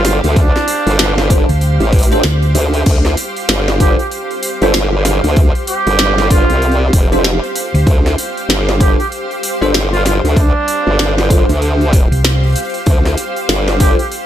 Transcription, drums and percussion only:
0.05 snare, open hi-hat
0.24 open hi-hat
0.36 kick, open hi-hat
0.56 snare, open hi-hat
0.68 open hi-hat
0.87 open hi-hat
0.99 snare, open hi-hat
1.18 snare, open hi-hat
1.30 kick, open hi-hat
1.49 open hi-hat
1.61 open hi-hat
1.80 open hi-hat
1.92 kick, open hi-hat
1.99 open hi-hat
2.03 open hi-hat
2.12 open hi-hat
2.23 snare, open hi-hat
2.42 open hi-hat
2.55 open hi-hat
2.74 open hi-hat
2.86 kick, open hi-hat, crash
3.05 snare, open hi-hat
3.17 open hi-hat
3.37 open hi-hat
3.49 snare, open hi-hat
3.68 snare, open hi-hat
3.80 kick, open hi-hat
3.99 open hi-hat
4.12 open hi-hat
4.31 open hi-hat
4.43 open hi-hat
4.62 open hi-hat
4.74 snare, open hi-hat
5.05 snare, open hi-hat
5.24 open hi-hat
5.36 kick, open hi-hat
5.55 open hi-hat
5.67 open hi-hat
5.87 open hi-hat
5.99 snare, open hi-hat
6.18 snare, open hi-hat
6.31 kick, open hi-hat
6.50 open hi-hat
6.62 open hi-hat
6.72 open hi-hat
6.93 kick, open hi-hat
7.12 open hi-hat
7.24 snare, open hi-hat
7.44 open hi-hat
7.56 open hi-hat
7.75 open hi-hat
7.87 kick, open hi-hat
8.06 snare, open hi-hat
8.18 open hi-hat
8.37 open hi-hat
8.50 snare, open hi-hat
8.69 snare, open hi-hat
8.80 kick, open hi-hat
9.00 open hi-hat
9.12 open hi-hat
9.31 open hi-hat
9.43 open hi-hat
9.62 open hi-hat
9.74 snare, open hi-hat
9.94 open hi-hat
10.06 snare, open hi-hat
10.25 open hi-hat
10.36 kick, open hi-hat
10.68 open hi-hat
10.99 snare, open hi-hat
11.18 snare, open hi-hat
11.30 kick, open hi-hat
11.49 open hi-hat
11.62 open hi-hat
11.81 open hi-hat
11.93 kick, open hi-hat
12.12 open hi-hat
12.25 snare, open hi-hat
12.43 open hi-hat
12.47 open hi-hat
12.50 open hi-hat
12.52 open hi-hat
12.56 open hi-hat
12.60 open hi-hat
12.65 open hi-hat
12.70 open hi-hat
12.74 open hi-hat
12.86 kick, open hi-hat
13.05 snare, open hi-hat
13.18 open hi-hat
13.36 open hi-hat
13.49 snare, open hi-hat
13.68 snare, open hi-hat
13.80 kick, open hi-hat
13.99 open hi-hat
14.12 open hi-hat

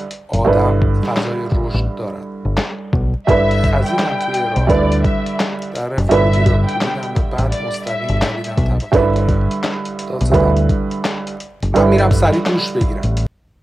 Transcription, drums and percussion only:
0.11 closed hi-hat
0.33 closed hi-hat
0.82 kick
1.03 snare
1.17 snare, clap
1.52 kick
2.57 snare, clap
2.93 kick
3.28 kick, closed hi-hat
3.51 closed hi-hat
3.64 kick, closed hi-hat
3.86 closed hi-hat
3.99 snare, clap, closed hi-hat
4.21 closed hi-hat
4.34 closed hi-hat
4.56 closed hi-hat
4.69 kick, closed hi-hat
4.92 closed hi-hat
5.05 kick, closed hi-hat
5.26 closed hi-hat
5.40 snare, clap, closed hi-hat
5.62 closed hi-hat
5.75 closed hi-hat
5.98 closed hi-hat
6.11 closed hi-hat
6.33 closed hi-hat
6.46 kick, closed hi-hat
6.69 closed hi-hat
6.81 snare, clap, closed hi-hat
7.03 closed hi-hat
7.16 kick, closed hi-hat
7.38 closed hi-hat
7.52 closed hi-hat
7.74 closed hi-hat
7.87 closed hi-hat
8.09 closed hi-hat
8.22 snare, clap, closed hi-hat
8.44 closed hi-hat
8.58 kick, closed hi-hat
8.80 closed hi-hat
8.93 kick, closed hi-hat
9.16 closed hi-hat
9.29 kick, closed hi-hat
9.51 closed hi-hat
9.64 snare, clap, closed hi-hat
9.85 closed hi-hat
9.99 closed hi-hat
10.21 closed hi-hat
10.34 kick, closed hi-hat
10.57 closed hi-hat
10.69 kick, closed hi-hat
10.91 closed hi-hat
11.04 snare, clap, closed hi-hat
11.27 closed hi-hat
11.40 closed hi-hat
11.63 closed hi-hat
11.76 closed hi-hat
11.98 closed hi-hat
12.11 kick, closed hi-hat
12.33 snare, closed hi-hat
12.46 snare, clap, closed hi-hat
12.68 closed hi-hat
12.81 kick, closed hi-hat
13.03 closed hi-hat
13.17 closed hi-hat

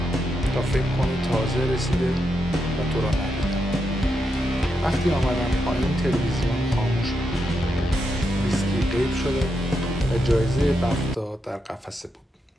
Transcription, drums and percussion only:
0.13 snare, crash
0.43 kick
0.73 kick, crash
1.03 kick
1.32 snare, crash
1.93 kick, crash
2.53 snare, crash
2.99 snare
3.12 kick, crash
3.43 kick
3.73 snare, crash
4.03 kick
4.33 crash
4.63 kick
4.92 snare, crash
5.23 kick
5.52 kick, crash
5.83 kick
6.12 snare, crash
6.43 kick
6.72 kick, crash
7.34 snare
7.49 snare
7.63 mid tom
7.78 floor tom
7.92 kick, crash
8.22 kick, open hi-hat
8.52 snare, open hi-hat
8.82 kick, open hi-hat
9.12 open hi-hat
9.42 kick, open hi-hat
9.71 snare, open hi-hat
10.01 kick, open hi-hat
10.31 kick, open hi-hat
10.60 kick, open hi-hat
10.90 snare, open hi-hat

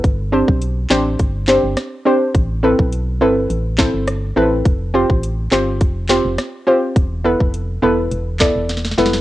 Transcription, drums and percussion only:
0.04 kick, closed hi-hat
0.48 kick
0.62 closed hi-hat
0.90 snare, clap
1.19 kick, closed hi-hat
1.48 snare, clap
1.77 cross-stick, snare, closed hi-hat
2.35 kick, closed hi-hat
2.79 kick
2.92 closed hi-hat
3.50 closed hi-hat
3.78 kick, snare, clap
4.08 cross-stick, closed hi-hat
4.65 kick, closed hi-hat
5.10 kick
5.23 closed hi-hat
5.52 snare, clap
5.81 kick, closed hi-hat
6.09 snare, clap
6.38 cross-stick, snare, closed hi-hat
6.96 kick, closed hi-hat
7.40 kick
7.54 closed hi-hat
8.12 closed hi-hat
8.40 kick, snare, clap
8.69 snare, closed hi-hat
8.77 snare
8.85 snare
8.91 snare
8.98 snare
9.06 snare
9.13 snare

